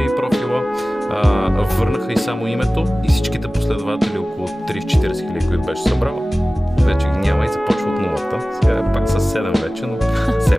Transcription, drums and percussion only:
0.08 cabasa
0.32 snare, closed hi-hat, cabasa
0.78 closed hi-hat, cabasa
1.01 cabasa
1.24 kick, closed hi-hat, cabasa
1.70 closed hi-hat, cabasa
1.94 cabasa
2.16 snare, closed hi-hat, cabasa
2.62 closed hi-hat, cabasa
2.86 cabasa
3.08 kick, closed hi-hat, cabasa
3.54 closed hi-hat, cabasa
3.78 cabasa
4.01 snare, closed hi-hat, cabasa
4.47 closed hi-hat, cabasa
4.70 cabasa
4.93 kick, closed hi-hat, cabasa
5.40 closed hi-hat, cabasa
5.63 cabasa
5.86 snare, closed hi-hat, cabasa
6.32 closed hi-hat, cabasa
6.55 cabasa
6.78 kick, closed hi-hat, cabasa
7.24 closed hi-hat, cabasa
7.47 cabasa
7.70 snare, closed hi-hat, cabasa
8.17 closed hi-hat, cabasa
8.40 cabasa
8.62 kick, closed hi-hat, cabasa
9.09 closed hi-hat, cabasa
9.32 cabasa
9.54 snare, closed hi-hat, cabasa
10.01 closed hi-hat, cabasa
10.25 cabasa
10.47 kick, closed hi-hat, cabasa

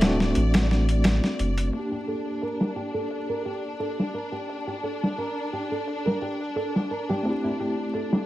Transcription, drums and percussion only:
0.01 snare, closed hi-hat
0.20 snare
0.35 closed hi-hat
0.54 snare, closed hi-hat
0.71 snare
0.89 closed hi-hat
1.04 snare, closed hi-hat
1.24 snare
1.39 closed hi-hat
1.58 closed hi-hat
1.73 closed hi-hat
2.07 closed hi-hat
2.26 closed hi-hat
2.42 closed hi-hat
2.61 snare
2.76 closed hi-hat
3.11 closed hi-hat
3.45 closed hi-hat
3.80 closed hi-hat
3.99 snare
4.15 closed hi-hat
4.49 closed hi-hat
4.68 closed hi-hat
4.84 closed hi-hat
5.03 snare
5.19 closed hi-hat
5.54 closed hi-hat
5.87 closed hi-hat
6.07 snare
6.22 closed hi-hat
6.41 closed hi-hat
6.57 closed hi-hat
6.76 snare
6.91 closed hi-hat
7.10 snare
7.25 closed hi-hat
7.60 closed hi-hat
7.78 closed hi-hat
7.94 closed hi-hat
8.13 snare

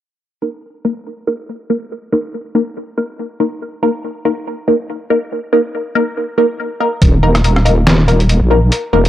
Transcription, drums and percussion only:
7.02 kick, closed hi-hat
7.35 cross-stick, closed hi-hat
7.44 closed hi-hat
7.56 cross-stick
7.66 closed hi-hat
7.87 snare, closed hi-hat
8.08 closed hi-hat
8.20 closed hi-hat
8.29 closed hi-hat
8.72 closed hi-hat
9.05 closed hi-hat

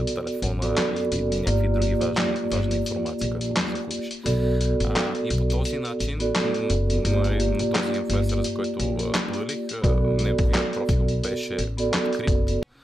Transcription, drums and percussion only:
0.07 closed hi-hat
0.27 closed hi-hat
0.42 closed hi-hat
0.62 closed hi-hat
0.77 snare, clap, closed hi-hat
0.96 closed hi-hat
1.12 closed hi-hat
1.32 closed hi-hat
1.47 closed hi-hat
1.82 closed hi-hat
2.01 closed hi-hat
2.17 snare, clap, closed hi-hat
2.36 closed hi-hat
2.52 snare, closed hi-hat
2.71 closed hi-hat
2.86 closed hi-hat
3.06 closed hi-hat
3.21 closed hi-hat
3.41 closed hi-hat
3.56 snare, clap, closed hi-hat
3.75 closed hi-hat
3.91 closed hi-hat
4.11 closed hi-hat
4.26 closed hi-hat
4.61 closed hi-hat
4.80 closed hi-hat
4.96 snare, clap, closed hi-hat
5.15 closed hi-hat
5.30 closed hi-hat
5.50 closed hi-hat
5.65 closed hi-hat
5.85 closed hi-hat
6.00 closed hi-hat
6.20 closed hi-hat
6.35 snare, clap, closed hi-hat
6.54 closed hi-hat
6.70 closed hi-hat
6.90 closed hi-hat
7.05 closed hi-hat
7.24 closed hi-hat
7.40 closed hi-hat
7.59 closed hi-hat
7.75 snare, clap, closed hi-hat
7.94 closed hi-hat
8.10 snare, closed hi-hat
8.29 closed hi-hat
8.44 closed hi-hat
8.64 closed hi-hat
8.80 closed hi-hat
8.99 closed hi-hat
9.14 snare, clap, closed hi-hat
9.33 closed hi-hat
9.49 closed hi-hat
9.69 closed hi-hat
9.84 kick, closed hi-hat
10.19 closed hi-hat
10.38 kick, closed hi-hat
10.54 snare, clap, closed hi-hat
10.73 closed hi-hat
10.89 kick, closed hi-hat
11.08 closed hi-hat
11.23 closed hi-hat
11.43 closed hi-hat
11.59 closed hi-hat
11.78 closed hi-hat
11.93 snare, clap, closed hi-hat
12.13 closed hi-hat
12.27 kick, closed hi-hat
12.48 closed hi-hat

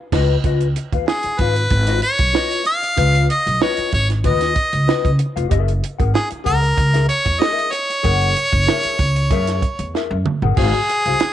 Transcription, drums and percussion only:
0.12 kick, snare, crash
0.44 kick, closed hi-hat
0.61 closed hi-hat
0.76 closed hi-hat
0.93 kick, closed hi-hat
1.08 snare
1.23 closed hi-hat
1.39 kick, closed hi-hat
1.56 closed hi-hat
1.70 kick, closed hi-hat
1.87 snare, closed hi-hat
2.02 closed hi-hat
2.19 kick, closed hi-hat
2.35 snare
2.51 closed hi-hat
2.65 closed hi-hat
2.83 closed hi-hat
2.98 kick, closed hi-hat
3.15 closed hi-hat
3.30 closed hi-hat
3.47 closed hi-hat
3.62 snare
3.77 closed hi-hat
3.93 kick, closed hi-hat
4.10 snare, closed hi-hat
4.24 kick, closed hi-hat
4.41 snare, closed hi-hat
4.56 kick, closed hi-hat
4.73 closed hi-hat
4.89 snare
5.05 kick, closed hi-hat
5.19 closed hi-hat
5.37 closed hi-hat
5.51 kick, closed hi-hat
5.68 closed hi-hat
5.84 closed hi-hat
6.00 kick, closed hi-hat
6.15 snare
6.31 closed hi-hat
6.46 kick, closed hi-hat
6.64 closed hi-hat
6.78 kick, closed hi-hat
6.94 snare, closed hi-hat
7.09 closed hi-hat
7.26 kick, closed hi-hat
7.42 snare
7.59 closed hi-hat
7.73 closed hi-hat
7.90 closed hi-hat
8.04 kick, closed hi-hat
8.21 closed hi-hat
8.37 closed hi-hat
8.53 kick, closed hi-hat
8.69 snare
8.83 closed hi-hat
8.99 kick, closed hi-hat
9.16 closed hi-hat
9.31 kick, closed hi-hat
9.47 snare, closed hi-hat
9.62 kick, closed hi-hat
9.79 closed hi-hat
9.95 snare
10.26 mid tom
10.42 floor tom
10.57 kick, crash
10.74 closed hi-hat
10.90 closed hi-hat
11.06 closed hi-hat
11.20 snare, closed hi-hat

